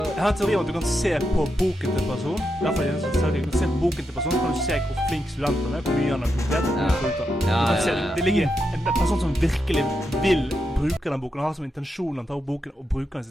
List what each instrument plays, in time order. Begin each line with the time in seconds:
0.05 upright bass C2, grand piano G4, kick, snare, ride
0.30 kick
0.42 upright bass A1, grand piano A#3 D4 D#4 F4, kick, hi-hat pedal, ride
0.81 upright bass A#1, grand piano A#3 D4 D#4 F4, kick, ride
1.19 upright bass B1, grand piano G3 A3 D#4 F#4, kick, ride
1.46 ride
1.59 upright bass F#2, kick, hi-hat pedal, ride
1.84 grand piano G3 A3 D#4 F#4, ride
1.98 upright bass G2, kick, ride
2.37 upright bass E2, grand piano G5, kick, ride
2.61 grand piano G3 A3 D4 F#4 E5
2.76 upright bass F2, grand piano D5, kick, hi-hat pedal, ride
3.03 grand piano C5
3.14 upright bass E2, grand piano G3 A3 D4 F#4 B4, kick, ride
3.52 upright bass D2, grand piano B3 C4 E4 F#4, kick, ride
3.92 upright bass C2, kick, ride
4.17 grand piano F5
4.31 upright bass B1, grand piano B3 C4 E4 F#4 F#5, kick, hi-hat pedal, ride
4.56 grand piano F5, ride
4.69 upright bass G1, grand piano E5, kick, ride
4.97 grand piano G5
5.08 upright bass A1, kick, hi-hat pedal, ride
5.46 upright bass B1, grand piano A3 B3 D4 F#4, kick, ride
5.85 upright bass A#1, grand piano G#3 C4 D4 F4, kick, ride
6.24 upright bass C2, snare, hi-hat pedal
6.38 snare
6.50 grand piano A4, snare
6.62 upright bass D2, grand piano G#3 C4 D4 F4, snare, hi-hat pedal
6.67 grand piano A#4
6.89 grand piano C5, kick, crash
7.02 upright bass D#2, grand piano D5, kick
7.28 grand piano G3 A#3 D4 F4
7.41 upright bass F2, grand piano A#4, kick, hi-hat pedal, ride
7.66 grand piano D5, ride
7.78 upright bass D2, grand piano G3 A#3 D4 F4, kick
7.83 grand piano D#5
8.08 grand piano E5
8.18 upright bass G1, grand piano F5, kick, ride
8.45 grand piano G5
8.57 upright bass A#1, grand piano A5, kick, hi-hat pedal, ride
8.86 grand piano A#5
8.95 upright bass B1, grand piano A#3 B3 D#4 F4, kick, hi-hat pedal, ride
8.99 grand piano B5
9.35 upright bass C2, kick, ride
9.73 upright bass G#1, grand piano A#3 D4 D#4 G4, kick, hi-hat pedal, ride
9.88 snare
10.00 snare
10.12 upright bass A#1, grand piano A#3 D4 D#4 G4, kick, ride
10.50 upright bass C2, grand piano A#3 C#4 E4 G4, kick, ride
10.90 upright bass E2, grand piano E5, kick, hi-hat pedal, ride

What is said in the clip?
Jeg har en teori om at du kan se på boken til en person. I hvert fall i en som selvutvikling. Du kan se på boken til en person, så kan du se hvor flink studenten er, hvor mye han har implementert, og hvor mye han får ut av det. Ja, du kan ja, se, ja. det, det ligger en, en person som virkelig vil bruke den boken, og har som intensjon å ta opp boken og bruke den i